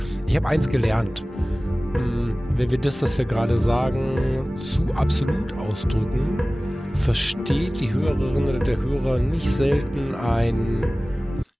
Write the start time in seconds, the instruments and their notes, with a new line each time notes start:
Already playing: fingered electric bass F1, ambient pad F3 C4 D4 G4 A4, tine electric piano G3 D4 F4 A4
0.15 cabasa
0.27 fingered electric bass A1, kick, cabasa
0.43 cross-stick, cabasa
0.52 fingered electric bass C2, tine electric piano G3 D4 F4
0.57 tine electric piano A4
0.71 cabasa
0.83 kick, cross-stick, cabasa
0.99 cabasa
1.27 cabasa
1.35 fingered electric bass F1, tine electric piano G3 D4 F4, kick, cabasa
1.41 tine electric piano A4
1.55 cabasa
1.67 fingered electric bass F1
1.83 cabasa
1.95 kick, cross-stick, cabasa
2.10 cabasa
2.38 cabasa
2.50 fingered electric bass C2, kick, cabasa
2.66 cabasa
2.94 cabasa
3.05 kick, cross-stick, cabasa
3.21 cross-stick, cabasa
3.31 tine electric piano G3 D4 F4 D5
3.49 fingered electric bass F2, cabasa
3.57 fingered electric bass G1, tine electric piano G3 A#3 F4, ambient pad G3 A#3 F4, kick, cabasa
3.63 tine electric piano A4
3.77 cabasa
3.89 fingered electric bass G1
4.05 cabasa
4.17 kick, cross-stick, cabasa
4.33 cabasa
4.60 cabasa
4.73 fingered electric bass C2, kick, cabasa
4.88 cross-stick, cabasa
4.96 fingered electric bass D2, tine electric piano G3 A#3 F4
5.02 tine electric piano A4
5.16 cabasa
5.28 kick, cross-stick, cabasa
5.44 cabasa
5.72 cabasa
5.81 fingered electric bass G1, tine electric piano G3 A#3 F4, kick, cabasa
5.86 tine electric piano A4
6.00 cabasa
6.11 fingered electric bass G1
6.28 cabasa
6.39 kick, cross-stick, cabasa
6.55 cabasa
6.83 cabasa
6.95 fingered electric bass D2, kick, cabasa
7.11 cabasa
7.35 tine electric piano G3 A#3 F4, cabasa
7.40 tine electric piano G4
7.50 kick, cross-stick, cabasa
7.65 cross-stick, cabasa
7.93 fingered electric bass G2, cabasa
8.02 fingered electric bass F1, ambient pad F3 C4 G4, tine electric piano G3 D4 F4, kick, cabasa
8.08 tine electric piano A4
8.21 cabasa
8.33 fingered electric bass F1
8.48 cabasa
8.61 kick, cross-stick, cabasa
8.77 cabasa
9.04 cabasa
9.16 fingered electric bass A1, kick, cabasa
9.32 cross-stick, cabasa
9.41 fingered electric bass C2, tine electric piano G3 D4
9.45 tine electric piano F4 A4
9.60 cabasa
9.72 kick, cross-stick, cabasa
9.87 cabasa
10.15 cabasa
10.25 fingered electric bass F1, tine electric piano G3 D4 F4, ambient pad F4, kick, cabasa
10.30 tine electric piano A4
10.43 cabasa
10.55 fingered electric bass F1
10.71 cabasa
10.83 kick, cross-stick, cabasa
10.98 cabasa
11.26 cabasa
11.39 fingered electric bass C2, kick, cabasa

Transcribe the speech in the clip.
Ich habe eins gelernt. Mm, wenn wir das, was wir gerade sagen, zu absolut ausdrücken, versteht die Hörerin oder der Hörer nicht selten ein